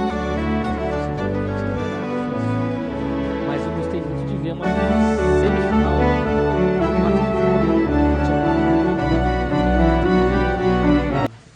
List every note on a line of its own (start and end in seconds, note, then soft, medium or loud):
0.00 0.10 C#2 medium
0.00 0.10 A3 medium
0.00 0.11 F#4 medium
0.00 0.12 F#4 medium
0.00 0.11 F#5 medium
0.10 0.63 D2 medium
0.10 0.64 D2 medium
0.10 0.63 F#3 medium
0.10 0.61 F#3 medium
0.10 1.18 A3 medium
0.10 0.36 D4 medium
0.10 0.37 D4 medium
0.10 0.64 F#4 medium
0.10 0.61 A4 medium
0.10 0.37 D5 medium
0.10 0.38 D5 medium
0.37 0.63 E4 medium
0.37 0.65 E4 medium
0.37 0.45 E5 medium
0.37 0.65 E5 medium
0.63 1.20 D2 medium
0.63 1.20 D3 medium
0.63 1.18 F#3 medium
0.63 1.22 F#3 medium
0.63 1.18 D4 medium
0.63 0.78 F#4 medium
0.63 0.79 F#4 medium
0.63 1.22 A4 medium
0.63 0.70 F#5 medium
0.78 0.91 E4 medium
0.78 0.85 E4 medium
0.78 0.92 E5 medium
0.91 1.04 D4 medium
0.91 1.05 D4 medium
0.91 0.99 D5 medium
0.91 1.19 D5 medium
1.18 1.74 G1 medium
1.18 1.74 G2 medium
1.18 1.74 D3 medium
1.18 1.75 G3 medium
1.18 2.30 B3 medium
1.18 1.74 D4 medium
1.18 1.25 D4 medium
1.18 1.33 D4 medium
1.18 1.75 B4 medium
1.18 1.24 D5 medium
1.18 1.33 D5 medium
1.33 1.47 B3 medium
1.33 1.48 B3 medium
1.33 1.39 B4 medium
1.33 1.47 B4 medium
1.46 1.74 C#4 medium
1.46 1.75 C#4 medium
1.46 1.54 C#5 medium
1.46 1.75 C#5 medium
1.74 2.33 G2 medium
1.74 2.32 D3 medium
1.74 2.34 D3 medium
1.74 2.33 G3 medium
1.74 1.87 D4 medium
1.74 2.05 D4 medium
1.74 2.32 F#4 medium
1.74 2.32 B4 medium
1.74 2.02 D5 medium
1.74 2.03 D5 medium
2.02 2.31 B3 medium
2.02 2.33 B3 medium
2.02 2.29 B4 medium
2.02 2.30 B4 medium
2.31 2.89 A1 medium
2.31 2.89 A2 medium
2.31 4.38 E3 medium
2.31 2.90 E3 medium
2.31 2.89 B3 medium
2.31 2.70 B3 medium
2.31 4.41 C#4 medium
2.31 4.41 E4 medium
2.31 2.88 B4 medium
2.31 2.89 B4 medium
2.31 2.89 C#5 medium
2.88 3.47 C#2 medium
2.88 3.47 C#3 medium
2.88 4.31 E3 medium
2.88 4.30 A3 medium
2.88 4.32 A3 medium
2.88 4.33 A4 medium
2.88 4.34 A4 medium
2.88 4.31 C#5 medium
3.47 4.04 E2 medium
3.47 4.04 E3 medium
4.05 4.61 C#2 medium
4.05 4.61 C#3 medium
4.61 5.10 D2 medium
4.61 4.68 F#3 loud
4.61 4.75 A3 medium
4.61 5.13 A3 medium
4.61 4.68 F#4 loud
4.61 4.69 F#4 loud
4.61 5.13 D5 medium
4.61 4.75 D5 medium
4.61 5.13 F#5 medium
4.61 4.76 F#5 medium
4.61 5.12 A5 medium
4.75 4.89 F#3 medium
4.75 4.90 G3 medium
4.75 4.89 G4 medium
4.75 4.84 G4 medium
4.75 4.89 F#5 medium
4.75 4.90 A5 medium
4.89 5.03 A3 medium
4.89 5.17 A3 medium
4.89 5.16 A4 medium
4.89 5.17 A4 medium
4.89 5.03 D5 medium
4.89 5.03 F#5 medium
5.03 5.16 F#3 medium
5.03 5.17 F#5 medium
5.03 5.17 A5 medium
5.15 5.64 D2 medium
5.15 5.25 F#3 medium
5.15 5.29 A3 medium
5.15 5.70 A3 medium
5.15 5.29 F#4 medium
5.15 5.45 F#4 loud
5.15 5.69 D5 medium
5.15 5.29 D5 medium
5.15 5.29 F#5 medium
5.15 5.70 F#5 medium
5.15 5.68 A5 medium
5.29 5.43 F#3 medium
5.29 5.43 F#5 medium
5.29 5.45 A5 medium
5.43 5.71 G3 medium
5.43 5.57 A3 medium
5.43 5.70 G4 medium
5.43 5.57 G4 medium
5.43 5.57 D5 medium
5.43 5.58 F#5 medium
5.57 5.71 F#3 medium
5.57 5.71 F#5 medium
5.57 5.72 A5 medium
5.70 6.18 D2 medium
5.70 5.78 A3 medium
5.70 5.83 A3 medium
5.70 6.24 A3 medium
5.70 5.83 A4 medium
5.70 5.84 A4 loud
5.70 6.24 D5 medium
5.70 5.84 D5 medium
5.70 6.25 F#5 medium
5.70 5.84 F#5 medium
5.70 6.23 A5 medium
5.83 5.97 F#3 medium
5.83 5.98 F#5 medium
5.83 5.99 A5 medium
5.96 6.11 A3 medium
5.96 6.25 B3 medium
5.96 6.24 B4 medium
5.96 6.11 B4 medium
5.96 6.12 D5 medium
5.96 6.12 F#5 medium
6.09 6.24 F#3 medium
6.09 6.25 F#5 medium
6.09 6.26 A5 medium
6.24 6.73 D2 medium
6.24 6.37 A3 medium
6.24 6.33 A3 medium
6.24 6.79 A3 medium
6.24 6.37 A4 medium
6.24 6.52 A4 loud
6.24 6.82 D5 medium
6.24 6.38 D5 medium
6.24 6.82 F#5 medium
6.24 6.38 F#5 medium
6.24 6.78 A5 medium
6.38 6.52 F#3 medium
6.38 6.52 F#5 medium
6.38 6.52 A5 medium
6.51 6.79 F#3 medium
6.51 6.66 A3 medium
6.51 6.64 F#4 medium
6.51 6.79 F#4 loud
6.51 6.66 D5 medium
6.51 6.65 F#5 medium
6.66 6.79 F#3 medium
6.66 6.79 F#5 medium
6.66 6.80 A5 medium
6.78 7.27 C#2 medium
6.78 6.93 E3 medium
6.78 6.91 G3 medium
6.78 7.86 A3 medium
6.78 6.85 E4 medium
6.78 6.94 E4 medium
6.78 6.92 E5 medium
6.78 7.88 E5 medium
6.78 7.90 E5 medium
6.78 6.93 G5 medium
6.78 7.58 A5 medium
6.92 7.06 F#3 medium
6.92 7.06 A3 medium
6.92 6.99 F#4 medium
6.92 7.07 F#4 medium
6.92 7.07 C#5 medium
6.92 7.07 A5 medium
7.06 7.20 G3 medium
7.06 7.33 G3 medium
7.06 7.18 G4 loud
7.06 7.18 G4 medium
7.06 7.21 E5 medium
7.06 7.20 G5 medium
7.19 7.33 A3 medium
7.19 7.34 C#5 medium
7.19 7.33 A5 medium
7.33 7.81 C#2 medium
7.33 7.60 F#3 medium
7.33 7.46 G3 medium
7.33 7.59 F#4 loud
7.33 7.60 F#4 medium
7.33 7.46 E5 medium
7.33 7.46 G5 medium
7.46 7.60 A3 medium
7.46 7.60 C#5 medium
7.46 7.61 A5 medium
7.60 7.87 E3 medium
7.60 7.74 G3 medium
7.60 7.88 E4 medium
7.60 7.88 E4 loud
7.60 7.74 E5 medium
7.60 7.75 G5 medium
7.73 7.87 A3 medium
7.73 7.87 C#5 medium
7.77 7.89 A5 medium
7.86 8.36 D2 medium
7.86 8.14 D3 medium
7.86 8.94 F#3 medium
7.86 8.00 F#3 medium
7.86 8.14 D4 loud
7.86 8.15 D4 medium
7.86 8.00 D5 medium
7.86 8.97 D5 medium
7.86 8.95 F#5 medium
7.86 8.95 A5 medium
7.86 8.02 A5 medium
8.01 8.15 A3 medium
8.01 8.15 A4 medium
8.01 8.17 F#5 medium
8.15 8.29 C#3 medium
8.15 8.29 F#3 medium
8.15 8.21 C#4 loud
8.15 8.29 C#4 medium
8.15 8.28 D5 medium
8.15 8.30 A5 medium
8.28 8.42 D3 medium
8.28 8.42 A3 medium
8.28 8.42 D4 medium
8.28 8.43 D4 loud
8.28 8.42 A4 medium
8.33 8.44 F#5 medium
8.41 8.90 D2 medium
8.41 8.83 E3 medium
8.41 8.55 F#3 medium
8.41 8.82 E4 loud
8.41 8.82 E4 medium
8.41 8.55 D5 medium
8.41 8.57 A5 medium
8.56 8.70 A3 medium
8.56 8.71 A4 medium
8.56 8.71 F#5 medium
8.69 8.83 F#3 medium
8.69 8.83 D5 medium
8.69 8.85 A5 medium
8.83 8.97 F#3 medium
8.83 8.97 A3 medium
8.83 8.90 F#4 medium
8.83 8.90 F#4 loud
8.83 8.98 A4 medium
8.83 8.98 F#5 medium
8.96 9.44 B1 medium
8.96 9.02 D3 medium
8.96 9.50 F#3 medium
8.96 9.09 D4 medium
8.96 9.03 D4 loud
8.96 9.11 D4 loud
8.96 9.50 D5 medium
8.96 9.11 D5 medium
8.96 9.50 F#5 medium
8.96 9.11 B5 medium
9.10 9.16 E3 medium
9.10 9.24 B3 medium
9.10 9.16 E4 medium
9.10 9.24 E4 loud
9.10 9.25 B4 medium
9.10 9.25 F#5 medium
9.22 9.32 F#3 medium
9.22 9.36 D4 medium
9.22 9.50 F#4 loud
9.22 9.50 F#4 medium
9.22 9.38 D5 medium
9.22 9.38 B5 medium
9.37 9.50 B3 medium
9.37 9.51 B4 medium
9.37 9.52 F#5 medium
9.50 9.97 B1 medium
9.50 9.59 D3 medium
9.50 10.03 F#3 medium
9.50 9.63 D4 medium
9.50 9.77 D4 medium
9.50 9.77 D4 loud
9.50 10.03 D5 medium
9.50 9.63 D5 medium
9.50 10.02 F#5 medium
9.50 10.03 F#5 medium
9.50 9.64 B5 medium
9.64 9.77 B3 medium
9.64 9.78 B4 medium
9.64 9.79 F#5 medium
9.76 10.03 E3 medium
9.76 9.90 D4 medium
9.76 10.03 E4 loud
9.76 10.03 E4 medium
9.76 9.91 D5 medium
9.82 9.93 B5 medium
9.90 10.04 B3 medium
9.90 10.04 B4 medium
9.90 10.05 F#5 medium
10.03 10.51 B1 medium
10.03 10.56 F#3 medium
10.03 10.30 F#3 loud
10.03 10.16 D4 medium
10.03 10.30 F#4 loud
10.03 10.31 F#4 medium
10.03 10.16 D5 medium
10.03 10.56 D5 medium
10.03 10.55 F#5 medium
10.03 10.56 F#5 medium
10.03 10.17 B5 medium
10.17 10.30 B3 medium
10.17 10.31 B4 medium
10.21 10.32 F#5 medium
10.29 10.40 G3 medium
10.29 10.44 D4 medium
10.29 10.56 G4 loud
10.29 10.57 G4 loud
10.29 10.44 D5 medium
10.34 10.45 B5 medium
10.43 10.57 B3 medium
10.43 10.57 B4 medium
10.48 10.59 F#5 medium
10.56 11.04 B1 medium
10.56 10.91 F#3 medium
10.56 10.84 F#3 medium
10.56 10.69 D4 medium
10.56 10.83 F#4 medium
10.56 10.70 F#4 loud
10.56 10.69 D5 medium
10.56 10.91 D5 medium
10.56 11.09 F#5 medium
10.56 10.91 F#5 medium
10.62 10.72 B5 medium
10.70 10.84 B3 medium
10.70 10.84 B4 medium
10.70 10.85 F#5 medium
10.83 11.11 D3 medium
10.83 10.96 D4 medium
10.83 10.96 D4 loud
10.83 11.10 D4 medium
10.83 10.97 D5 medium
10.83 10.98 B5 medium
10.97 11.10 B3 medium
10.97 11.10 B4 medium
10.97 11.11 F#5 medium
11.09 11.27 A#1 medium
11.09 11.23 C#3 loud
11.09 11.27 F#3 medium
11.09 11.22 A#3 medium
11.09 11.23 C#4 loud
11.09 11.16 C#4 loud
11.09 11.27 C#5 medium
11.09 11.23 E5 medium
11.09 11.27 E5 medium
11.09 11.27 F#5 medium
11.09 11.24 A#5 medium
11.23 11.27 E3 medium
11.23 11.27 C#4 medium
11.23 11.27 E4 medium